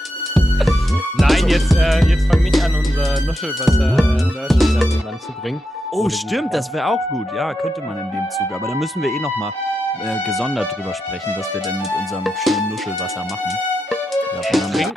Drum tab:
HH |x---x-----------x-----x---x-x-x-|x---x-----------x-----x---x-x---|x---xxxx--------x-----x---x-x-x-|--------------------------------|
SD |------------r-----------o---o---|------------r---o---------------|------------r-----------o---r---|--------------------------------|
BD |------o-----o---------o---------|o-----o-----o-------------------|------o-----o---------o---------|--------------------------------|

HH |--------------------------------|--------------------------------|--------------------------------|x---x-----------x-----x---x-x---|
SD |--------------------------------|--------------------------------|--------------------------------|------------r---o---------------|
BD |--------------------------------|--------------------------------|--------------------------------|--------------------------------|

HH |x---x-----------x-----x---x-x-x-|
SD |------------r-----------o---o---|
BD |--------------------------------|